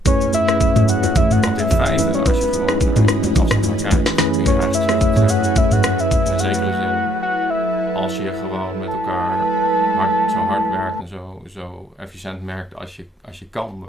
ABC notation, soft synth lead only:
X:1
M:4/4
L:1/16
Q:"Swing 16ths" 1/4=109
K:F#dor
V:1 name="Soft synth lead"
c2 e4 f2 e f2 e e e2 c | B6 z8 z2 | c2 e4 f2 e f2 e3 f2 | f4 f2 e4 z6 |
a16 |]